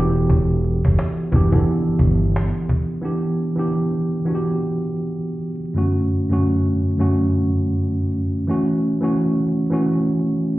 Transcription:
Already playing: analog synth bass E1, tine electric piano E3 B3 D4 F#4 G4 A4
0.30 analog synth bass E1, cajon bass
0.64 cajon slap
0.85 analog synth bass F#1, cajon bass
0.99 cajon slap
1.32 analog synth bass F#1, tine electric piano E3 B3 D4 G4, cajon bass
1.52 tine electric piano E3 B3 D4 A4, cajon bass
1.65 cajon slap
1.88 analog synth bass G1
1.99 analog synth bass G1, cajon bass
2.22 cajon slap
2.36 cajon slap
2.69 cajon bass
2.90 cajon slap
3.01 tine electric piano E3 B3 D4 G4
3.56 tine electric piano E3 B3 D4 G4
4.25 tine electric piano E3 B3 D4 F#4
4.35 tine electric piano G4
5.74 tine electric piano F#2 D3 A3 C#4 F#4
6.29 tine electric piano F#2 D3 A3 C#4 F#4
6.97 tine electric piano F#2 D3 A3 C#4 F#4
8.47 tine electric piano E3 A3 C#4 F#4
9.00 tine electric piano E3 A3 C#4 F#4
9.70 tine electric piano E3 A3 C#4 F#4

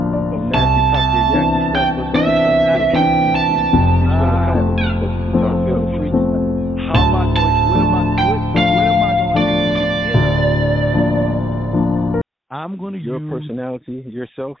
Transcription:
Already playing: grand piano D1 D2 F3 A#3 D4 F5
0.13 grand piano D5
0.54 grand piano C2, lead electric guitar A5
0.95 lead electric guitar A5
1.33 grand piano E3 C4 D4
1.75 lead electric guitar G5
2.14 grand piano E3 C4 D4, lead electric guitar E5
2.93 grand piano E3 C4 D4, lead electric guitar G5
3.36 lead electric guitar A5
3.73 grand piano F1 F2
4.53 grand piano F3 A3 C4
5.33 grand piano F3 A3 C4
6.12 grand piano F3 A3 C4
6.94 grand piano D1 D2, lead electric guitar A5
7.37 lead electric guitar A5
7.74 grand piano F3 A3 D4
8.18 lead electric guitar G5
8.54 grand piano F3 A3 D4, lead electric guitar F5
9.34 grand piano F3 A3 D4, lead electric guitar D5
9.76 lead electric guitar D5
10.14 grand piano D1 D2
10.94 grand piano F3 A#3 D4
11.73 grand piano F3 A#3 D4
12.14 grand piano A#4

